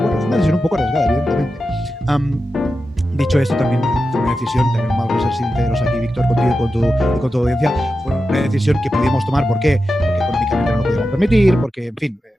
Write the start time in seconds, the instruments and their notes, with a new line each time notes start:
Already playing: grand piano D5
0.00 grand piano D3 G3 C4 F4
0.11 upright bass A2
0.31 grand piano D3 G3 C4 F4 D#5
0.42 upright bass G2
0.62 muted upright bass stroke
0.73 upright bass D2, grand piano F5
0.78 grand piano F#5
0.94 grand piano F5, muted upright bass stroke
1.06 upright bass D#2, grand piano D5
1.27 grand piano D3 G3 C4 F4
1.37 upright bass G1
1.57 grand piano F5, muted upright bass stroke
1.69 upright bass A1
1.89 muted upright bass stroke
2.01 upright bass A#1
2.32 upright bass G1
2.54 grand piano C3 F3 A#3 D4
2.65 upright bass D2
2.97 upright bass F2
3.19 grand piano C5
3.29 upright bass G2, grand piano B4
3.50 grand piano F3 A#3 D#4 G4 D#5
3.61 upright bass A#2, grand piano G5
3.83 grand piano A#5
3.93 upright bass C3, grand piano A5
4.13 grand piano F3 A#3 D#4 G4 A#5
4.25 upright bass D3, grand piano C6
4.47 grand piano A5
4.56 upright bass A#2, grand piano A#5
4.78 grand piano D5
4.89 upright bass G2, grand piano G5
5.09 grand piano F3 A#3 D#4 G#4 A#5
5.20 upright bass F2, grand piano G#5
5.43 grand piano G5
5.52 upright bass C2, grand piano F5
5.74 grand piano D#5
5.84 upright bass A#1, grand piano D5
6.16 upright bass B1, grand piano F5
6.37 grand piano D3 G3 C4 F4 G#5
6.48 upright bass D#2, grand piano G5
6.80 upright bass C2, grand piano D#5
7.00 grand piano D3 G3 C4 F4
7.11 upright bass D2
7.31 muted upright bass stroke
7.43 upright bass D#2, grand piano F5
7.65 grand piano D3 G3 C4 G4 A5
7.75 upright bass E2
7.79 grand piano G5
8.07 upright bass F#2, grand piano E5
8.29 grand piano C3 F3 A#3 D#4
8.39 upright bass G#2
8.71 upright bass F2, grand piano G#5
8.92 grand piano C3 F3 A#3 D4 C6, muted upright bass stroke
9.03 upright bass G2, grand piano A5
9.35 upright bass A2, grand piano F5
9.67 upright bass G2
9.89 grand piano D5
10.00 upright bass F2, grand piano D#5
10.20 grand piano G5
10.32 upright bass D2, grand piano G#5
10.51 grand piano C3 F3 A#3 D4 F5
10.63 upright bass C2, grand piano D5
10.85 grand piano A#4
10.95 upright bass G1, grand piano B4
11.16 muted upright bass stroke
11.27 upright bass B1
11.48 grand piano C3 F3 A#3 D#4